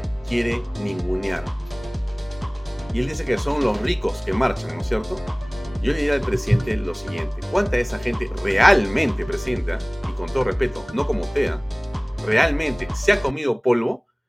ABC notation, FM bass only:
X:1
M:4/4
L:1/16
Q:"Swing 16ths" 1/4=126
K:Gm
V:1 name="FM bass" clef=bass
A,,,2 A,,,4 A,,2 F,,,3 F,,, z2 G,,, G,,,- | G,,,2 G,,,4 G,,,2 G,,,3 G,,, z2 G,,, A,,,- | A,,,2 A,,,4 A,,2 F,,,3 F,,, z2 G,,, G,,,- | G,,,2 G,,,4 G,,,2 G,,,3 G,, z2 G,, A,,,- |
A,,,2 A,,,4 A,,,2 F,,,3 F,, z2 G,,, G,,,- | G,,,2 G,,,4 G,,,2 G,,,3 z2 G,,, A,,,2- | A,,,2 A,,,4 A,,2 F,,,3 F,,, z2 G,,, G,,, |]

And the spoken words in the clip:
quiere ningunear. Y él dice que son los ricos que marchan, ¿no es cierto? Yo le diría al presidente lo siguiente, ¿cuánta de esa gente realmente, presidente, ah? y con todo respeto, no como usted, ah, realmente se ha comido polvo